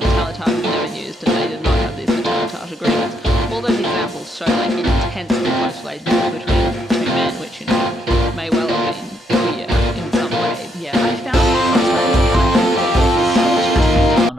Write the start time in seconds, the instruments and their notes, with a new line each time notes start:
0.02 overdriven electric guitar D3 A3 D4 F4, kick, open hi-hat
0.45 snare, open hi-hat
0.57 snare
0.64 overdriven electric guitar D3 A3 D4 F4
0.87 open hi-hat
1.26 overdriven electric guitar D3 A3 D4 F4, snare, open hi-hat
1.65 overdriven electric guitar D3 A3 D4 F4, kick, open hi-hat
2.07 snare, open hi-hat
2.25 overdriven electric guitar D3 A3 D4 F4
2.47 open hi-hat
2.85 overdriven electric guitar D3 A3 D4 F4, snare, open hi-hat
3.25 overdriven electric guitar D3 A3 D4 F4, kick, open hi-hat
3.48 snare
3.67 snare, open hi-hat
3.84 overdriven electric guitar D3 A3 D4 F4
4.08 open hi-hat
4.46 overdriven electric guitar D3 A3 D4 F4, snare, open hi-hat
4.68 snare
4.84 overdriven electric guitar F2 C3 F3 A3 C4 F4, kick, open hi-hat
5.29 snare, open hi-hat
5.41 snare
5.45 overdriven electric guitar F2 C3 F3 A3 C4 F4
5.69 open hi-hat
6.06 overdriven electric guitar F2 C3 F3 A3 C4 F4, open hi-hat
6.11 snare
6.47 overdriven electric guitar F2 C3 F3 A3 C4 F4, kick, open hi-hat
6.71 snare
6.89 snare, open hi-hat
7.00 snare
7.06 overdriven electric guitar F2 C3 F3 A3 C4 F4
7.29 open hi-hat
7.68 overdriven electric guitar F2 C3 F3 A3 C4 F4, snare, open hi-hat
8.08 overdriven electric guitar A#2 D3 A#3 D4 F4, kick, open hi-hat
8.51 snare, open hi-hat
8.69 overdriven electric guitar A#2 D3 A#3 D4 F4
8.92 open hi-hat
9.31 overdriven electric guitar A#2 D3 A#3 D4 F4, snare, open hi-hat
9.70 overdriven electric guitar A#2 D3 A#3 D4 F4, kick, open hi-hat
9.95 snare
10.12 snare, open hi-hat
10.32 overdriven electric guitar A#2 D3 A#3 D4 F4
10.54 open hi-hat
10.93 overdriven electric guitar A#2 D3 A#3 D4 F4, snare, open hi-hat
11.34 overdriven electric guitar F3 C4 F4 A4, harmonica A4, kick, crash
11.54 harmonica C5
11.73 overdriven electric guitar F3 C4, harmonica D5, snare, open hi-hat
11.77 overdriven electric guitar F4 A4
11.95 overdriven electric guitar F3 C4 F4 A4
12.13 overdriven electric guitar F3 C4 F4 A4, kick, open hi-hat
12.35 harmonica C5, kick
12.54 overdriven electric guitar F3 C4, harmonica A4, snare, open hi-hat
12.58 overdriven electric guitar F4 A4
12.76 overdriven electric guitar F3 C4 F4 A4, harmonica G4
12.94 overdriven electric guitar F3 C4, kick, open hi-hat
12.98 overdriven electric guitar F4 A4, harmonica A4
13.17 harmonica F4
13.34 overdriven electric guitar F3 C4 F4 A4, snare, open hi-hat
13.55 overdriven electric guitar F3 C4 F4 A4
13.75 overdriven electric guitar D#3 A#3, kick, open hi-hat
13.79 overdriven electric guitar D#4 A#4
13.96 kick
14.16 overdriven electric guitar A#2 F3 A#3 F4, snare, open hi-hat